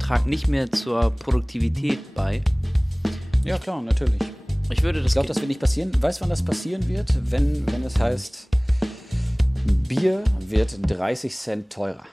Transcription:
Already playing: fingered electric bass C2
0.02 closed hi-hat
0.16 fingered electric bass C#2, kick, closed hi-hat
0.32 snare, closed hi-hat
0.44 kick, closed hi-hat
0.61 closed hi-hat
0.73 snare
0.89 closed hi-hat
1.02 kick, closed hi-hat
1.17 closed hi-hat
1.31 kick, closed hi-hat
1.60 fingered electric bass D#2, closed hi-hat
1.75 fingered electric bass C#3, closed hi-hat
1.90 snare
2.04 closed hi-hat
2.17 fingered electric bass G1, closed hi-hat
2.33 closed hi-hat
2.46 fingered electric bass F1, kick, closed hi-hat
2.63 snare, closed hi-hat
2.75 kick, closed hi-hat
2.91 closed hi-hat
3.05 snare
3.21 closed hi-hat
3.34 fingered electric bass C2, kick, closed hi-hat
3.49 closed hi-hat
3.62 closed hi-hat
3.91 kick, closed hi-hat
4.06 kick, closed hi-hat
4.21 snare
4.49 fingered electric bass G1, closed hi-hat
4.64 closed hi-hat
4.78 fingered electric bass F1, kick, closed hi-hat
4.94 snare, closed hi-hat
5.07 kick, closed hi-hat
5.23 closed hi-hat
5.36 snare
5.52 closed hi-hat
5.65 kick, closed hi-hat
5.81 closed hi-hat
5.93 kick, closed hi-hat
6.09 closed hi-hat
6.23 fingered electric bass G1, closed hi-hat
6.38 fingered electric bass F2, closed hi-hat
6.52 snare
6.67 closed hi-hat
6.80 fingered electric bass A#1, closed hi-hat
6.97 closed hi-hat
7.10 fingered electric bass C2, kick, closed hi-hat
7.26 closed hi-hat
7.38 kick, closed hi-hat
7.54 closed hi-hat
7.68 snare
7.83 closed hi-hat
7.96 fingered electric bass G2, kick, closed hi-hat
8.11 closed hi-hat
8.24 closed hi-hat
8.40 closed hi-hat
8.53 kick, closed hi-hat
8.68 kick, closed hi-hat
8.82 snare
8.98 closed hi-hat
9.11 fingered electric bass A#1, closed hi-hat
9.26 closed hi-hat
9.39 fingered electric bass C2, kick, closed hi-hat
9.55 snare, closed hi-hat
9.68 kick, closed hi-hat
9.85 closed hi-hat
9.97 snare
10.12 closed hi-hat
10.25 kick, closed hi-hat
10.41 closed hi-hat
10.56 kick, snare
10.84 fingered electric bass D2, high tom

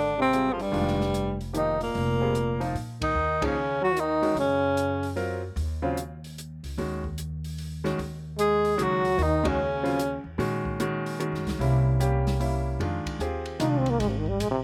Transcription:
Already playing: upright bass G#1, trombone D3, tenor saxophone D4
0.18 trombone C3, tenor saxophone C4
0.33 grand piano G3 C4 F4 G#4, closed hi-hat
0.51 trombone F2, tenor saxophone F3
0.59 trombone G2, tenor saxophone G3, open hi-hat
0.72 upright bass F1, grand piano D#3 G#3 D4 F4, open hi-hat
0.87 snare
1.01 snare
1.14 closed hi-hat
1.41 open hi-hat
1.53 trombone D#3, grand piano F3 A#3 D#4 G4, tenor saxophone D#4, closed hi-hat
1.80 trombone A#2, tenor saxophone A#3, open hi-hat
1.95 upright bass F1, open hi-hat
2.21 grand piano G3 C4 F4 G#4
2.35 closed hi-hat
2.60 grand piano F3 A#3 D#4 F4, open hi-hat
2.75 upright bass A#2, open hi-hat
3.01 trombone D#3, tenor saxophone D#4, kick, ride
3.15 upright bass D#2
3.41 trombone C#3, grand piano F3 A#3 D#4 G#4, tenor saxophone C#4, kick, ride
3.81 trombone F#3, tenor saxophone F#4
3.95 trombone D#3, closed hi-hat
4.00 tenor saxophone D#4
4.22 grand piano D#3 G#3 C#4 F#4, open hi-hat
4.35 upright bass F#2, trombone C#3, open hi-hat
4.40 tenor saxophone C#4
4.77 closed hi-hat
5.03 open hi-hat
5.16 grand piano F#3 C4 F4 A#4, open hi-hat
5.56 upright bass D#2, open hi-hat
5.82 grand piano C#3 F#3 C4 F4
5.97 closed hi-hat
6.24 open hi-hat
6.38 closed hi-hat
6.63 upright bass C#2, open hi-hat
6.78 upright bass D#2, grand piano D#3 G#3 C#4 F#4, open hi-hat
7.04 kick
7.18 closed hi-hat
7.44 open hi-hat
7.58 open hi-hat
7.84 grand piano D#3 G#3 C#4 F#4, snare
7.98 upright bass D#2, open hi-hat
8.37 trombone G#3, tenor saxophone G#4, closed hi-hat
8.65 open hi-hat
8.78 upright bass C#2, grand piano D#3 G#3 C#4 F#4, trombone F#3, closed hi-hat
8.83 tenor saxophone F#4
9.05 open hi-hat
9.18 upright bass D#2, trombone D#3, open hi-hat
9.23 tenor saxophone D#4
9.43 trombone C#3, grand piano D#3 G#3 C#4 F#4, kick, ride
9.48 tenor saxophone C#4
9.83 grand piano C#3 F#3 C4 F4, open hi-hat
9.99 closed hi-hat
10.24 upright bass E2
10.38 upright bass A#2, grand piano D#3 G#3 C#4 F#4, open hi-hat
10.65 kick
10.80 grand piano D#3 G#3 C#4 F#4, closed hi-hat
11.06 open hi-hat
11.20 grand piano D#3 G#3 C#4 F#4, closed hi-hat
11.32 upright bass F#2, snare
11.45 upright bass C#2, snare, open hi-hat
11.59 upright bass C2, grand piano G3 A#3 C#4 E4, open hi-hat
12.00 grand piano G3 A#3 C#4 G4, closed hi-hat
12.27 snare, open hi-hat
12.40 grand piano G3 A#3 C#4 E4, open hi-hat
12.79 upright bass F2, grand piano D#3 G#3 D4 F4, ride
13.06 muted upright bass stroke, kick, ride
13.19 upright bass D#2, grand piano C4 F4 G4 G#4, hi-hat pedal
13.46 ride
13.59 upright bass C2, grand piano D#3 G#3 D4 F4, trombone D#4, hi-hat pedal, ride
13.70 trombone D4
13.78 trombone C4
13.86 ride
13.90 trombone A#3
14.00 upright bass G#1, trombone G#3, snare, ride
14.09 trombone C3
14.18 trombone D#3
14.26 trombone G3, kick
14.40 upright bass A#1, trombone G#3, hi-hat pedal, ride
14.51 trombone C3

